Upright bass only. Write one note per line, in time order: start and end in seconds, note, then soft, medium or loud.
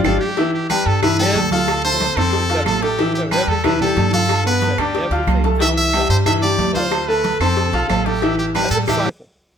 0.04 0.17 G1 medium
0.86 1.32 G2 loud
1.35 2.11 D2 medium
2.16 2.62 F2 loud
2.66 3.42 A1 loud
3.47 3.93 E2 medium
3.97 4.73 G2 loud
4.78 5.09 D2 medium
5.11 5.26 D2 medium
5.27 6.03 C2 medium
6.09 6.55 G2 loud
6.58 7.35 D2 medium
7.40 7.71 F2 medium
7.73 7.88 B1 medium
7.89 8.66 A1 medium
8.71 9.10 A2 medium